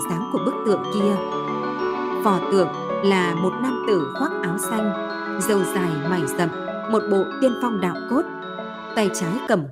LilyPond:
<<
  \new Staff \with { instrumentName = "Glockenspiel" } { \time 6/4 \key d \lydian \tempo 4 = 190 r8 cis'''8 d'''8 r8 d'''8 cis'''8 r8 b''8 d'''8 cis'''8 fis'''8 b''8 | r8 cis'''8 d'''8 r8 d'''8 cis'''8 r8 b''8 d'''8 cis'''8 fis'''8 b''8 | r8 e'''8 fis'''8 r4 e'''8 r8 e'''8 fis'''8 e'''8 gis'''8 cis'''8 | r8 e'''8 fis'''8 r4 e'''8 r8 e'''8 fis'''8 e'''8 gis'''8 cis'''8 |
r8 e'''8 fis'''8 r4 e'''8 r8 e'''8 fis'''8 e'''8 r8 cis'''8 | }
  \new Staff \with { instrumentName = "Grand piano" } { \time 6/4 \key d \lydian a''8 r8 cis''8 a'8 fis''8 r8 cis''8 a''8 a'8 r8 a''8 a'8 | a''8 r8 cis''8 a'8 fis''8 r8 cis''8 a''8 a'8 r8 a''8 a'8 | cis'''8 r8 e''8 gis'8 gis''8 r8 e''8 cis'''8 gis'8 r8 cis'''8 gis'8 | cis'''8 r8 e''8 gis'8 gis''8 r8 e''8 cis'''8 gis'8 r8 cis'''8 gis'8 |
cis'''8 r8 e''8 a'8 a''8 r8 e''8 cis'''8 a'8 r8 cis'''8 a'8 | }
  \new Staff \with { instrumentName = "Clarinet" } { \time 6/4 \key d \lydian fis'8 fis'8 fis'8 fis'8 fis'8 fis'8 fis'8 fis'8 fis'8 fis'8 fis'8 fis'8 | fis'8 fis'8 fis'8 fis'8 fis'8 fis'8 fis'8 fis'8 fis'8 fis'8 fis'8 r8 | e'8 e'8 e'8 e'8 e'8 e'8 e'8 e'8 e'8 e'8 e'8 e'8 | e'8 e'8 e'8 e'8 e'8 e'8 e'8 e'8 e'8 e'8 e'8 r8 |
a'8 a'8 a'8 a'8 a'8 a'8 a'8 a'8 a'8 a'8 a'8 a'8 | }
  \new Staff \with { instrumentName = "Vibraphone" } { \time 6/4 \key d \lydian a'8 cis'8 fis'8 cis'8 fis'8 b'8 cis''8 a'8 d'8 b'8 d'8 fis'8 | a'8 cis'8 fis'8 cis'8 fis'8 b'8 cis''8 a'8 d'8 b'8 d'8 fis'8 | gis'8 cis'8 fis'8 cis'8 fis'8 cis''8 e''8 gis'8 e'8 cis''8 e'8 fis'8 | gis'8 cis'8 fis'8 cis'8 fis'8 cis''8 e''8 gis'8 e'8 cis''8 e'8 fis'8 |
a'8 cis'8 fis'8 cis'8 fis'8 cis''8 e''8 a'8 e'8 cis''8 e'8 fis'8 | }
  \new Staff \with { instrumentName = "String section" } { \time 6/4 \key d \lydian <d' fis'>1.~ | <d' fis'>1~ <d' fis'>4. r8 | <e' gis'>1.~ | <e' gis'>1~ <e' gis'>4. r8 |
<e' a'>1. | }
  \new Staff \with { instrumentName = "Marimba" } { \clef bass \time 6/4 \key d \lydian b8 fis8 a8 r8 d8 fis8 a8 r8 d8 a8 b8 r8 | b8 fis8 a8 r8 d8 fis8 a8 r8 d8 a8 b8 r8 | cis'8 fis8 gis8 r8 e8 fis8 gis8 r4 gis8 cis'8 r8 | cis'8 fis8 gis8 r8 e8 fis8 gis8 r4 gis8 cis'8 r8 |
cis'8 fis8 a8 r8 e8 fis8 a8 r4 a8 cis'8 r8 | }
>>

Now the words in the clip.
dáng của bức tượng kia. Phò tượng là một nam tử khoác áo xanh, dâu dài mày rậm, một bộ tiên phong đạo cốt. Tay trái cầm